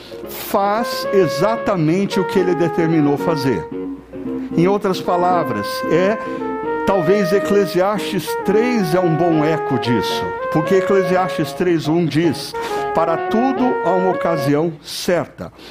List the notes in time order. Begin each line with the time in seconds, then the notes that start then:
0.11 F4 A#4 C#5
0.23 F4 G#4 C#5
0.38 muted clean electric guitar stroke
0.50 muted clean electric guitar stroke
0.65 F4 G#4 C#5
0.77 C5, muted clean electric guitar stroke
0.92 F4 G#4 C#5
1.03 F4 G#4 C#5
1.18 muted clean electric guitar stroke
1.45 muted clean electric guitar stroke
1.56 F4 G#4 C#5
1.71 muted clean electric guitar stroke
1.83 muted clean electric guitar stroke
1.98 F4 G#4 C#5
2.10 F4 G#4 A#4 C#5
2.25 muted clean electric guitar stroke
2.37 C#4 F#4 G#4 A#4
2.53 muted clean electric guitar stroke
2.64 muted clean electric guitar stroke
2.79 C#4 F#4 A#4
2.91 F#4, muted clean electric guitar stroke
3.06 C#4 F#4 C5
3.18 C#4 F#4 A#4
3.33 muted clean electric guitar stroke
3.60 muted clean electric guitar stroke
3.71 C#4 F#4 A#4
3.86 muted clean electric guitar stroke
3.98 muted clean electric guitar stroke
4.13 C#4 F#4 C5
4.25 C4 E4 A#4
4.40 muted clean electric guitar stroke
4.51 C4 E4 A#4
4.66 muted clean electric guitar stroke
4.78 muted clean electric guitar stroke
4.92 C4 E4 A#4
5.04 A#4, muted clean electric guitar stroke
5.18 C4 E4 A#4
5.30 C4 E4 A#4 C5
5.45 muted clean electric guitar stroke
5.72 muted clean electric guitar stroke
5.83 C4 E4 A#4
5.99 muted clean electric guitar stroke
6.11 muted clean electric guitar stroke
6.25 C4 E4 A#4
6.37 C4 E4 A4 A#4
6.52 muted clean electric guitar stroke
6.63 D#4 G#4 A#4
6.78 muted clean electric guitar stroke
6.90 D#5, muted clean electric guitar stroke
7.05 D#4 G#4 A#4
7.17 muted clean electric guitar stroke
7.31 D#4 G#4 C5
7.43 D#4 G#4 A#4
7.58 muted clean electric guitar stroke
7.86 muted clean electric guitar stroke
7.97 D#4 G#4 A#4
8.11 muted clean electric guitar stroke
8.23 muted clean electric guitar stroke
8.27 A#4
8.39 D#4 G#4 C5
8.50 D#4 G#4 A#4
8.66 muted clean electric guitar stroke
8.77 F#4, muted clean electric guitar stroke
8.92 F#4 C#5 F#5
9.04 F#4 C#5 F5
9.19 muted clean electric guitar stroke
9.30 F#4 G#4 C#5 F5
9.46 muted clean electric guitar stroke
9.57 muted clean electric guitar stroke
9.72 F#4 C#5 F5
9.85 A#4
9.98 muted clean electric guitar stroke
10.09 F#4 C#5 F5
10.26 muted clean electric guitar stroke
10.39 C5
10.52 muted clean electric guitar stroke
10.63 F#4 C#5 F5
10.79 muted clean electric guitar stroke
10.90 muted clean electric guitar stroke
11.04 G#4 C#5 F5
11.16 G#4 C#5 F5
11.32 muted clean electric guitar stroke
11.43 G#4 C#5 F5
11.58 muted clean electric guitar stroke
11.70 muted clean electric guitar stroke
11.85 G#4 C#5 F5
12.12 muted clean electric guitar stroke
12.23 G#4 C#5 G#5
12.39 muted clean electric guitar stroke
12.53 A#4
12.65 muted clean electric guitar stroke
12.69 G#4
12.76 G#4 C#5 F5
12.92 muted clean electric guitar stroke
13.03 muted clean electric guitar stroke
13.08 F#4
13.17 F#4 C#5 F#5
13.30 F#4 C#5 F5
13.45 muted clean electric guitar stroke
13.56 F#4 C#5 F5
13.60 A#4
13.71 muted clean electric guitar stroke
13.84 muted clean electric guitar stroke
13.98 F#4 C#5 F5
14.13 C#5
14.24 muted clean electric guitar stroke
14.36 F#4 C#5 F5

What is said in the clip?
faz exatamente o que ele determinou fazer. Em outras palavras, é talvez Eclesiastes 3 é um bom eco disso, porque Eclesiastes 3:1 diz: "Para tudo há uma ocasião certa,